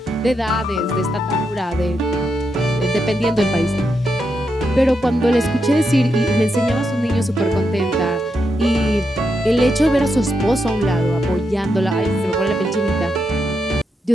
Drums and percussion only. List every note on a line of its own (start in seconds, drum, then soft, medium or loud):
0.07 ride medium
0.48 hi-hat pedal medium
0.48 ride medium
0.89 ride medium
1.30 hi-hat pedal medium
1.30 ride medium
1.58 ride medium
1.71 ride medium
2.13 snare medium
2.13 hi-hat pedal medium
2.13 ride medium
2.40 ride soft
2.54 ride medium
2.95 snare medium
2.95 hi-hat pedal medium
2.95 ride medium
3.23 ride soft
3.36 ride medium
3.78 snare medium
3.78 hi-hat pedal medium
3.78 ride medium
4.06 ride soft
4.20 ride medium
4.61 snare medium
4.61 hi-hat pedal medium
4.61 ride medium
4.89 snare medium
4.89 ride soft
5.03 ride medium
5.44 snare medium
5.44 hi-hat pedal medium
5.44 ride medium
5.71 ride soft
5.85 ride medium
6.27 snare medium
6.27 hi-hat pedal medium
6.27 ride medium
6.55 ride soft
6.69 ride medium
7.10 snare medium
7.10 hi-hat pedal medium
7.10 ride medium
7.37 ride soft
7.51 ride medium
7.92 snare medium
7.92 hi-hat pedal medium
7.92 ride medium
8.20 ride soft
8.34 ride medium
8.75 snare medium
8.75 hi-hat pedal medium
8.75 ride medium
9.02 ride soft
9.16 ride medium
9.57 snare medium
9.57 hi-hat pedal medium
9.57 ride medium
9.85 ride soft
9.99 ride medium
10.40 snare medium
10.40 hi-hat pedal medium
10.40 ride medium
10.68 snare soft
10.81 ride medium
11.23 snare medium
11.23 hi-hat pedal medium
11.23 ride medium
11.64 ride medium
12.05 snare medium
12.05 hi-hat pedal medium
12.05 ride medium
12.33 ride soft
12.47 ride medium
12.88 snare medium
12.88 hi-hat pedal medium
12.88 ride medium
13.15 ride soft
13.29 ride medium
13.70 snare medium
13.70 hi-hat pedal medium
13.70 ride medium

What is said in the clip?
de edades, de estatura, de eh, dependiendo del país. Pero cuando le escuché decir y, y me enseñaba a su niño súper contenta y el hecho de ver a su esposo a un lado apoyándola, ay, se me pone la piel chinita, yo